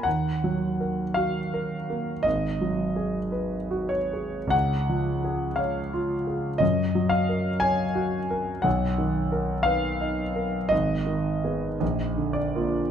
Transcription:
\new Staff \with { instrumentName = "Grand piano" } { \time 4/4 \key ees \minor \tempo 4 = 56 << { ges''4 f''4 ees''4. des''8 | ges''4 f''4 ees''8 f''8 aes''4 | fis''4 f''4 ees''4. d''8 | } \\ { \tuplet 3/2 { ees,8 ges8 bes'8 ges'8 bes'8 bes8 aes,,8 ges8 aes'8 ces''8 ges'8 aes'8 } | \tuplet 3/2 { des,8 f8 aes'8 des''8 f'8 aes'8 ges,8 ges8 bes'8 des''8 ges'8 bes'8 } | \tuplet 3/2 { b,,8 dis8 ais'8 b'8 dis'8 ais'8 aes,,8 ees8 <ces' aes'>8 bes,,8 d8 <bes f'>8 } | } >> }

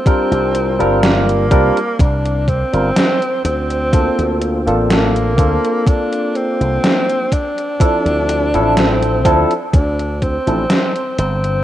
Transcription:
<<
  \new Staff \with { instrumentName = "Tine electric piano" } { \time 4/4 \key d \minor \tempo 4 = 62 <g c' d' f' bes'>8. <g c' d' f' bes'>8. <g c' d' f' bes'>16 r4 <g c' d' f' bes'>16 r4 | <bes c' d' f' a'>8. <bes c' d' f' a'>8. <bes c' d' f' a'>2 r8 | <f c' d' e' a'>8. <f c' d' e' a'>8. <f c' d' e' a'>16 r4 <f c' d' e' a'>16 r4 | }
  \new Staff \with { instrumentName = "Tenor saxophone" } { \time 4/4 \key d \minor c'4 bes4 d'8 c'4 c'8~ | c'8 r8 bes4 d'8 c'4 d'8~ | d'4 c'8 r8 d'8 c'4 c'8 | }
  \new Staff \with { instrumentName = "Slap bass" } { \clef bass \time 4/4 \key d \minor r16 c,8 g,,8. c,16 r16 c,8. g,,16 r8 d,8~ | d,16 d,8 a,,8. d,16 r4 c,16 r4 | r16 d,8 a,,8. d,16 r16 d,8. a,,16 r8 g,,8 | }
  \new DrumStaff \with { instrumentName = "Drums" } \drummode { \time 4/4 <hh bd>16 hh16 hh16 hh16 <hh sn>16 hh16 <hh bd>16 hh16 <hh bd>16 hh16 <hh bd>16 hh16 <hh sn>16 hh16 hh16 hh16 | <hh bd>16 hh16 hh16 hh16 <hh sn>16 hh16 <hh bd>16 hh16 <hh bd>16 hh16 hh16 hh16 <hh sn>16 hh16 <hh bd>16 hh16 | <hh bd>16 hh16 hh16 hh16 <hh sn>16 hh16 <hh bd>16 hh16 <hh bd>16 hh16 <hh bd>16 hh16 <hh sn>16 hh16 hh16 hh16 | }
>>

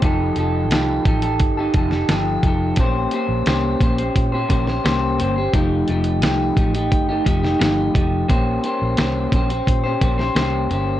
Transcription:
<<
  \new Staff \with { instrumentName = "Clean electric guitar" } { \time 4/4 \key bes \dorian \tempo 4 = 87 <f ees' g' a'>8 <f ees' g' a'>8 <f ees' g' a'>8 <f ees' g' a'>16 <ees' g' a'>8 <ees' g' a'>16 <f ees' g' a'>16 <ees' g' a'>16 <f ees' g' a'>8 <f ees' g' a'>8 | <bes des' g' c''>8 <bes des' g' c''>8 <bes des' g' c''>8 <bes des' g' c''>16 <des' g' c''>8 <des' g' c''>16 <bes des' g' c''>16 <des' g' c''>16 <bes des' g' c''>8 <bes des' g' c''>16 <des' g' c''>16 | <f a ees' g'>8 <f a ees' g'>8 <f a ees' g'>8 <f a ees' g'>16 <a ees' g'>8 <a ees' g'>16 <f a ees' g'>16 <a ees' g'>16 <f a ees' g'>8 <f a ees' g'>8 | <bes des' g' c''>8 <bes des' g' c''>8 <bes des' g' c''>8 <bes des' g' c''>16 <des' g' c''>8 <des' g' c''>16 <bes des' g' c''>16 <des' g' c''>16 <bes des' g' c''>8 <bes des' g' c''>8 | }
  \new Staff \with { instrumentName = "Fingered electric bass" } { \clef bass \time 4/4 \key bes \dorian f,,8 f,,8 c,8 a,,8 g,,8 f,,8 g,,8 f,,8 | bes,,8 r16 bes,,16 c,8 bes,,8 bes,8 bes,,8 c,8 g,,8 | f,,8 f,,8 c,8 a,,8 g,,8 f,,8 g,,8 f,,8 | bes,,8 r16 bes,,16 c,8 bes,,8 bes,8 bes,,8 c,8 g,,8 | }
  \new DrumStaff \with { instrumentName = "Drums" } \drummode { \time 4/4 <hh bd>8 hh8 <hh sn>8 <hh bd>16 hh16 <hh bd>8 <hh bd>16 sn16 <hh sn>8 <hh bd>8 | <hh bd>8 hh8 <hh sn>8 <hh bd>16 hh16 <hh bd>8 <hh bd>16 sn16 <hh sn>8 hh8 | <hh bd>8 hh16 hh16 <hh sn>8 <hh bd>16 hh16 <hh bd>8 <hh bd>16 sn16 <hh sn>8 <hh bd>8 | <hh bd>8 hh8 <hh sn>8 <hh bd>16 hh16 <hh bd>8 <hh bd>16 sn16 <hh sn>8 hh8 | }
>>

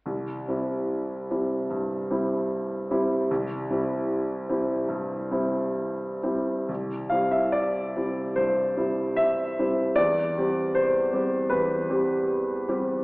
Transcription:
\new Staff \with { instrumentName = "Grand piano" } { \time 4/4 \key c \major \tempo 4 = 75 << { r1 | r1 | r8 f''16 e''16 d''4 c''4 e''4 | d''4 c''4 b'4. r8 | } \\ { c,8 <g c' e'>4 <g c' e'>8 g,8 <g c' e'>4 <g c' e'>8 | c,8 <g c' e'>4 <g c' e'>8 g,8 <g c' e'>4 <g c' e'>8 | c,8 <g c' e'>4 <g c' e'>8 g,8 <g c' e'>4 <g c' e'>8 | e,8 <g c' g'>4 <g c' g'>8 e,8 <g c' g'>4 <g c' g'>8 | } >> }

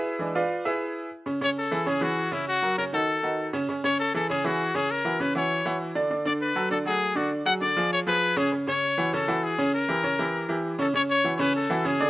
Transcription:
<<
  \new Staff \with { instrumentName = "Trumpet" } { \time 4/4 \key a \major \tempo 4 = 198 r1 | r8 cis''8 a'4 gis'8 fis'4 e'8 | fis'4 ais'8 a'2 r8 | r8 cis''8 a'8 a'8 gis'8 fis'4 gis'8 |
ais'4 b'8 cis''4. r4 | r8 d''8 b'4 a'8 gis'4 fis'8 | r8 fis''8 d''4 cis''8 b'4 gis'8 | r8 cis''4. a'4 gis'4 |
ais'2. r8 a'8 | cis''8 cis''8.~ cis''32 cis''32 b'8 a'4 gis'4 | }
  \new Staff \with { instrumentName = "Upright piano" } { \time 4/4 \key a \major <e' gis' b' e''>4 <f' b' d'' f''>4 <e' gis' b' e''>4. r8 | <cis cis' cis''>8 <cis cis' cis''>4 <e e' gis'>8 <cis cis' cis''>8 <e e' gis'>4 <cis cis' cis''>8~ | <cis cis' cis''>8 <fis fis' ais'>8 <cis cis' cis''>8 <dis dis' fis'>4 <dis dis' fis'>4 <cis cis' cis''>8 | <cis cis' cis''>8 <cis cis' cis''>4 <e e' gis'>8 <cis cis' cis''>8 <e e' gis'>4 <cis cis' cis''>8~ |
<cis cis' cis''>8 <e e' fis'>8 <cis cis' cis''>8 <e e' fis'>4 <e e' fis'>4 <d d' d''>8 | <d d' d''>8 <d d' d''>4 <fis fis' a'>8 <d d' d''>8 <fis a fis'>4 <d d' d''>8~ | <d d' d''>8 <fis fis' aes'>8 <d d' d''>8 <f f' aes'>4 <eis eis' gis'>4 <cis cis' cis''>8 | <cis cis' cis''>8 <cis cis' cis''>4 <e e' fis'>8 <cis cis' cis''>8 <e e' fis'>4 <cis cis' cis''>8~ |
<cis cis' cis''>8 <e e' g'>8 <cis cis' cis''>8 <e e' g'>4 <e e' g'>4 <cis cis' cis''>8 | <cis cis' cis''>4 <e e' fis'>8 <cis cis' cis''>4 <e e' fis'>8 <cis cis' cis''>8 <d d' d''>8 | }
  \new Staff \with { instrumentName = "Upright piano" } { \clef bass \time 4/4 \key a \major r8 <e gis d'>8 r2. | r1 | r1 | r1 |
r1 | r1 | r1 | r1 |
r1 | r1 | }
>>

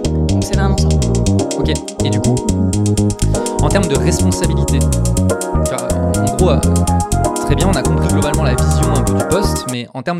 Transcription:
<<
  \new Staff \with { instrumentName = "Analog polysynth" } { \time 4/4 \key aes \dorian \tempo 4 = 123 r1 | r1 | r2. r16 ees''16 r8 | r8 f''16 r4 r16 aes''16 r16 f''8. r8. |
r2. r16 ees''16 r8 | }
  \new Staff \with { instrumentName = "String machine" } { \time 4/4 \key aes \dorian <g' ees'' des'''>2.~ <g' ees'' des'''>8 aes'8~ | aes'1 | <des'' ees'''>1 | <aes' f'' ees'''>1 |
<g' ees'' des'''>2.~ <g' ees'' des'''>8 <aes' ges''>8 | }
  \new Staff \with { instrumentName = "Grand piano" } { \time 4/4 \key aes \dorian <g des' ees' f' bes'>2~ <g des' ees' f' bes'>8. <g des' ees' f' bes'>8. r8 | <aes ces' ees' ges' bes'>2~ <aes ces' ees' ges' bes'>8. <aes ces' ees' ges' bes'>4~ <aes ces' ees' ges' bes'>16 | <ges des' ees' f' bes'>2~ <ges des' ees' f' bes'>8. <ges des' ees' f' bes'>4~ <ges des' ees' f' bes'>16 | <aes ces' ees' f' ces''>2~ <aes ces' ees' f' ces''>8. <aes ces' ees' f' ces''>4~ <aes ces' ees' f' ces''>16 |
<g des' ees' f' bes'>2~ <g des' ees' f' bes'>8. <g des' ees' f' bes'>8. r8 | }
  \new Staff \with { instrumentName = "Fingered electric bass" } { \clef bass \time 4/4 \key aes \dorian ees,8 g,16 r16 des,8 ees,8 bes,,8 g,16 r8 ees,16 r8 | aes,8 ces16 r16 ges,8 aes,8 aes,16 r16 aes,,16 r8 aes,,16 aes,,16 r16 | ees,8 ges,16 r16 des,8 ees,8 bes,,8 ges,16 r8 ees,16 r8 | f,8 aes,16 r16 ees,8 f,8 f,16 r16 f,,16 r8 f,,16 f,,16 r16 |
ees,8 g,16 r16 des,8 ees,8 bes,,8 g,16 r8 ees,16 r8 | }
  \new DrumStaff \with { instrumentName = "Drums" } \drummode { \time 4/4 hh8 hh16 hh16 hh8 hh16 hh16 hh16 hh16 hh16 hh16 hh8 hh16 hh16 | hh16 hh16 hh16 hh16 hh8 hh16 hh16 hh16 hh16 hh16 hh16 hh16 hh16 hh16 hh16 | hh8 hh16 hh16 hh8 hh16 hh16 hh16 hh16 hh16 hh16 hh8 hh16 hh16 | hh8 hh16 hh16 hh8 hh16 hh16 hh16 hh16 hh16 hh16 hh8 hh16 hh16 |
hh8 hh16 hh16 hh8 hh16 hh16 hh16 hh16 hh16 hh16 hh8 hh16 hh16 | }
>>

